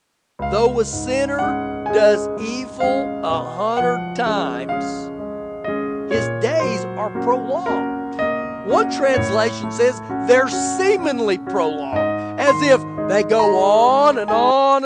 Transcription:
grand piano
0.39 C#2 F5
0.93 G#2
1.39 G#3 C#4 F#5
1.43 G#4
1.86 G#3 G#5
1.90 C#4 G#4
2.37 G#3
2.80 G#3 C#4 G#4 F5
3.30 B2
3.77 F3 F#5
4.26 G#3 C#4 G#4
4.69 G#3 C#4 G#4 F5
5.19 G#3
5.64 G#3 C#4 G#4 D#5
6.11 A#2 C#5
6.60 F#3 C5
7.15 A#3 C#4 F#4
7.66 A#3 C#4 F#4 A#4
8.19 A#3 D#5
8.70 A#3 C#4 F#4
9.14 A2 C#5
9.63 A3
10.09 C#4 F#4
10.52 C#4 F#4
10.99 C#4
11.46 C#4 F#4
11.92 G#2 D#5
12.47 D#3 C6
12.97 G#3 D#4 G#4
13.39 G#3 G#4 A#5
13.43 D#4
13.88 G#3
14.28 G#3 D#4 G#4 G#5

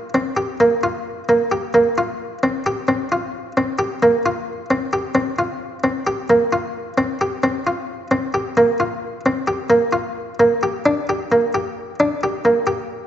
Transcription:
harpsichord
0.14 C4
0.37 G4
0.60 A#3
0.83 F4
1.29 A#3
1.52 G4
1.74 A#3
1.98 F4
2.43 C4
2.66 G4
2.88 C4
3.12 F4
3.57 C4
3.79 G4
4.03 A#3
4.26 F4
4.71 C4
4.93 G4
5.15 C4
5.39 F4
5.84 C4
6.07 G4
6.30 A#3
6.53 F4
6.98 C4
7.21 G4
7.43 C4
7.67 F4
8.11 C4
8.34 G4
8.57 A#3
8.80 F4
9.26 C4
9.48 G4
9.70 A#3
9.93 F4
10.40 A#3
10.63 G4
10.86 D4
11.09 G4
11.32 A#3
11.54 G4
12.00 D4
12.23 G4
12.45 A#3
12.67 G4

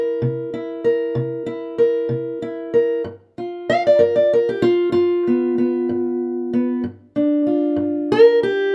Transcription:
steel-string acoustic guitar
Already playing: E4 A#4
0.22 C3
0.54 E4
0.84 A#4
1.15 C3
1.46 E4
1.78 A#4
2.09 C3
2.42 E4
2.74 A#4
3.04 G2
3.38 F4
3.70 F5
3.87 D5
3.99 G2 A#4
4.16 D5
4.33 A#4
4.49 G4
4.62 F4
4.92 G2 F4
5.27 B3
5.58 B3
5.89 G2
6.53 B3
6.84 G2
7.16 D4
7.47 F4
7.76 G2
8.12 A#4
8.43 G4

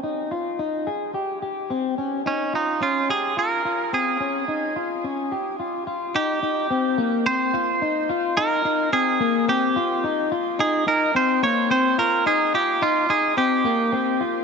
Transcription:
clean electric guitar
0.03 D#4
0.31 F4
0.59 D#4
0.87 G#4
1.14 G4
1.42 G4
1.70 C4
1.98 C#4
2.26 C#4 D#4
2.53 D#4 F4
2.81 C#4 F4
3.09 G4 G#4
3.37 F4 A#4
3.65 F4
3.93 C4 G#4
4.20 C#4
4.48 D#4
4.76 F4
5.04 C#4
5.32 G4
5.60 F4
5.87 F4
6.15 D#4 G4
6.43 D#4
6.70 C4
6.98 A#3
7.26 C4 C5
7.54 F4
7.82 D#4
8.09 F4
8.37 D#4 A#4
8.65 D#4
8.93 C4 G#4
9.20 A#3
9.48 C4 G4
9.76 F4
10.04 D#4
10.32 F4
10.59 D#4 G#4
10.87 D#4 A#4
11.15 C4 C5
11.43 A#3 C#5
11.70 C4 C5
11.98 F4 A#4
12.26 D#4 G#4
12.54 F4 G4
12.82 D#4 F4
13.10 D#4 G#4
13.37 C4 G4
13.65 A#3
13.92 C4
14.21 F4

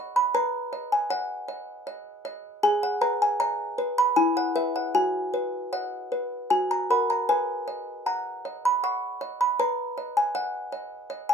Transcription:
music box
Already playing: B4 D#5 F#5 C#6
0.16 B5
0.35 B4 A#5
0.73 D#5
0.92 G#5
1.10 D#5 F#5
1.48 D#5
1.87 D#5
2.25 D#5
2.63 G#4 G#5
2.83 F#5
3.01 B4 A#5
3.22 G#5
3.40 D#5 A#5
3.78 B4
3.98 B5
4.16 E4 G#5
4.37 F#5
4.56 B4 E5
4.76 F#5
4.95 F#4 G#5
5.34 B4
5.73 D#5 F#5
6.12 B4
6.50 F#4 G#5
6.71 A#5
6.90 A#4 F#5 B5
7.10 A#5
7.29 B4 G#5
7.68 D#5
8.06 F#5 A#5
8.45 D#5
8.65 B5
8.84 F#5 C#6
9.21 D#5
9.41 B5
9.59 B4 A#5
9.98 D#5
10.17 G#5
10.35 D#5 F#5
10.72 D#5
11.10 D#5
11.29 G#5

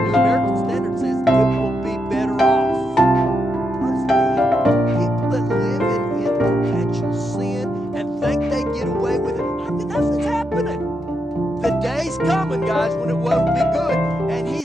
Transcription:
felt piano
Already playing: A1 A2 F3 A4 C5
0.14 C4 C5 F5
0.44 G3
0.72 F4
1.01 C4
1.27 C2 C3 C5 E5
1.57 G3
1.84 E4
2.13 C4
2.39 G4 E5 G5
2.69 E4
2.97 C2 C3 F4 A5
3.26 G3
3.54 E4
3.81 C4
4.09 G4 E5 G5
4.37 E4 D5 F5
4.52 C5 E5
4.65 A#1 A#2 A#4 D5
4.95 F3
5.23 D4
5.50 G3 G4 A#4
5.80 F4 A4 C5
6.11 D4
6.25 A#4 D5
6.40 A#1 A#2 G4 A#4
6.73 F3
7.03 D4
7.34 G3
7.63 F4
7.93 D4
8.22 D2 D5
8.51 D4 C5
8.66 A#4
8.81 F3 A4
8.95 G4
9.09 F4 A4
9.25 A#4
9.39 D4 C5
9.68 F3
9.95 D2 D5
10.24 D4
10.52 F3 A4
10.80 F4
11.08 D4
11.35 F3
11.64 C2 E5
11.94 E4
12.07 C5
12.20 E3 A#4
12.50 G4
12.62 C5
12.75 E4 D5
13.05 E3
13.31 C2 E5
13.47 F5
13.60 E4 E5
13.75 D5
13.89 E3 C5
14.20 G4
14.47 E4

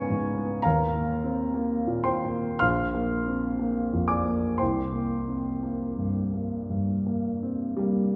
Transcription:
grand piano
Already playing: G#2 B3 C#4 A#4 B4 C#5 F5 G5 G#5 A#5 B5 C#6
0.10 G#2
0.38 B3
0.62 D#2 A#4 F5 A#5
0.94 A#3
1.24 C4
1.54 A#3
1.87 A#2
2.04 C5 G5 C6
2.25 A#3
2.59 A#1 F5 C6 F6
2.94 A#3
3.26 C4
3.59 A#3
3.93 F2
4.08 D5 G#5 D6
4.26 A#3
4.58 C2 C5 G5 C6
4.93 A#3
5.28 C4
5.63 A#3
5.98 G2
6.33 A#3
6.70 G2
7.06 A#3
7.43 C4
7.77 G3 A#3

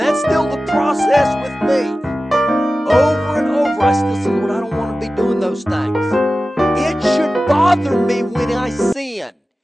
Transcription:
grand piano
Already playing: G#3 D#4 F4 G#4
0.08 D5
0.24 C2 G#4 D#5
0.68 G#3 D#4 F5
0.73 F4
0.99 G5
1.14 C2 D#5 G#5
1.61 G#3 D#4 F4
2.04 C2
2.31 A#4 D5
2.48 A#3 C4 D#4
2.90 G1 A#4 D#5
3.35 A#3 C4 D#4
3.65 F5
3.80 G2 B4 G5
4.25 G3 A#3 B3 F4
4.72 D2
5.17 G3 A#3 B3 F4
5.66 G#2
5.86 G#4
5.95 A#4
6.11 G#3 C4 F#4 C5
6.57 D#2 D#3 F#4 D5
7.02 G#3 C4 F#4 D#5
7.34 F4 B4
7.46 G2
7.91 G3 A#3 B3 F4
8.35 D2
8.79 G3 A#3 B3 F4

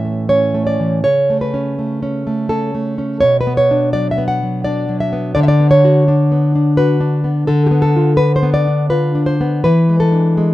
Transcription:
nylon-string guitar
Already playing: A2 E3 C#4 E5
0.05 A3
0.29 C#4 C#5
0.54 A3
0.67 D5
0.80 E3
1.04 C#3 C#5
1.30 A3
1.41 B4
1.54 C#4
1.79 A3
2.03 C#4
2.27 A3
2.49 C#4 A4
2.75 A3
2.98 C#4
3.21 B2 C#5
3.41 B4
3.47 B3
3.57 C#5
3.71 D4
3.93 F#3 D5
4.11 E5
4.18 B3
4.28 F#5
4.43 F#3
4.64 D4 D5
4.89 F#3
5.00 E5
5.13 B3
5.35 D3 D5
5.43 E5
5.48 D5
5.60 B3
5.71 C#5
5.85 F#4
6.08 D4
6.32 B3
6.55 D4
6.77 F#4 B4
7.00 D4
7.24 B3
7.47 D3 A4
7.66 G4
7.71 B3
7.82 A4
7.96 F4
8.17 D4 B4
8.36 C5
8.43 B3
8.54 D5
8.67 D4
8.90 F4 B4
9.15 D4
9.26 C5
9.41 B3
9.64 E3 B4
9.89 G#3
10.00 A4
10.12 D4
10.37 G#3

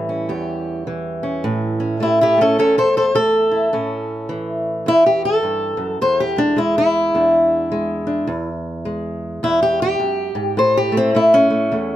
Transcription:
steel-string acoustic guitar
Already playing: A2 E3 G3
0.09 C#4
0.29 E2 G4
0.87 E3
1.23 C#4
1.44 A2
1.80 C#4
2.00 A3 E4 G4
2.21 E4 G4
2.37 A3 C#4
2.42 A4
2.59 E2 C#4 A4
2.78 A4 C5
2.97 A4 C5
3.15 A3 A4
3.51 E4
3.73 A2 C#4
4.29 E3
4.86 E2 E4
5.06 G4
5.25 A4
5.43 G2
5.77 F#2
6.01 E2 C5
6.20 G4
6.36 G#3 D4
6.56 G#3 E4
6.78 E4
7.15 E2 D4
7.72 G#3
8.07 D4
8.27 E2
8.85 G#3
9.43 E2 E4
9.63 G4
9.82 G4
10.00 F#2
10.35 G#2
10.57 A2 C5
10.77 G4
10.92 A3
10.97 C4
11.15 A3 E4
11.34 C#4
11.50 A3
11.72 E2 A3

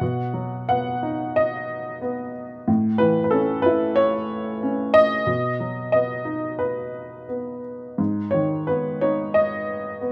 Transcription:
upright piano
Already playing: F#5
0.01 B2
0.34 F#3
0.69 B3 F#5
1.03 D#4
1.36 D#5
2.01 B3
2.68 A2
2.98 E3 B4
3.24 B4
3.31 C#4 A4
3.62 E4 B4
3.96 C#5
4.63 C#4
4.94 D#5
5.27 B2
5.60 F#3
5.92 B3 D#5
6.25 D#4
6.59 B4
7.29 B3
7.98 G#2
8.31 D#3 C#5
8.67 B3 B4
9.01 D#4 C#5
9.34 D#5
10.01 B3

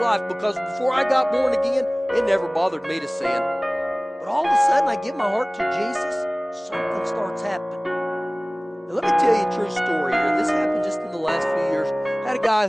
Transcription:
harp
Already playing: F#2 C#4 C#5 F#5
0.56 F5
0.93 C#4 F#4
0.97 D#5
1.33 C#5
2.09 F#2 B4
2.84 C#5
3.20 C#4 F4
3.25 F5
3.62 D#5
4.43 F#2 G#5
5.19 F#5
5.59 C#4 F#4 F5
5.95 D#5
6.72 A#1 C#5
7.85 C#4 F#4
9.02 B1 G#5
9.76 F#5
10.12 D#4 G#4 F5
10.48 D#5
11.27 C#2 A#5
12.05 C#5
12.43 C#4 F4 D#5

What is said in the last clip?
life because before I got born again, it never bothered me to sin. But all of a sudden, I give my heart to Jesus, something starts happening. Now, let me tell you a true story here. This happened just in the last few years. Had a guy